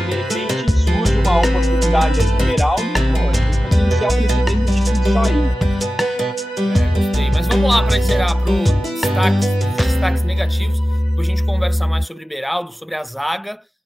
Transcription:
Already playing: B4 B5
0.11 C3
0.30 A3, shaker
0.49 C3, shaker
0.68 D2, kick, shaker
0.87 F3
1.05 A1 C3, mid tom, shaker
1.25 F3, shaker
1.43 C3, cross-stick, shaker
1.63 shaker
1.82 F3, shaker
2.01 C3, shaker
2.14 shaker
2.20 A3, mid tom, shaker
2.26 shaker
2.39 C3
2.58 kick, shaker
2.77 F3, shaker
2.95 A1 C3, cross-stick, shaker
3.15 F3
3.33 C3, mid tom, shaker
3.38 mid tom
3.43 mid tom
3.47 mid tom
3.52 mid tom, shaker
3.57 mid tom
3.62 mid tom
3.67 mid tom
3.71 E2 G3, kick, shaker
3.91 B2
4.09 B1 B3, shaker
4.29 B2, shaker
4.47 cross-stick, mid tom, shaker
4.67 G3, shaker
4.72 shaker
4.76 shaker
4.81 shaker
4.85 B2, shaker
4.95 shaker
5.05 G3
5.24 B2, shaker
5.61 G3, kick, mid tom
5.81 B2, shaker
5.99 B3, cross-stick, shaker
6.19 B2
6.37 shaker
6.57 G3, shaker
6.75 E2 B2, kick, mid tom, shaker
6.95 G3
7.13 B1 B2, shaker
7.32 kick, shaker
7.51 G3, cross-stick, shaker
7.71 B2, shaker
7.89 B3, mid tom, shaker
8.09 B2, shaker
8.28 shaker
8.47 G3
8.66 G2 B2, kick, shaker
8.84 E4, shaker
9.03 G2 B2, cross-stick, mid tom, shaker
9.23 G3
9.42 B3, shaker
9.61 B2, shaker
9.79 D2 C3, kick, clap

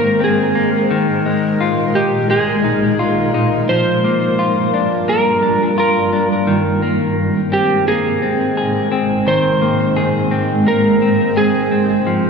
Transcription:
Already playing: G#2 D#3 G#3 A#3 C4 A#4 C5
0.20 C4 G#4
0.55 A#3
0.90 A#2 D#3 D#4
1.26 G#3
1.61 F4
1.95 D#4 G4
2.30 G#3 G#4
2.64 D#4
2.99 F4
3.34 D#4
3.69 G2 F3 G3 F4 C5
4.04 A#3
4.39 F4
4.74 D4
5.08 A#3 A#4
5.42 D4
5.78 F4 A#4
6.13 D4
6.47 G#2 D#3 G#3 C4
6.82 A#3
7.52 C4 G4
7.88 A#3 G#4
8.22 C4
8.57 G#4
8.92 C4
9.27 D#3 C5
9.62 A#3
9.97 G#4
10.31 C4
10.67 A#3 A#4
11.02 C4
11.37 G#4
11.71 C4
12.07 F3

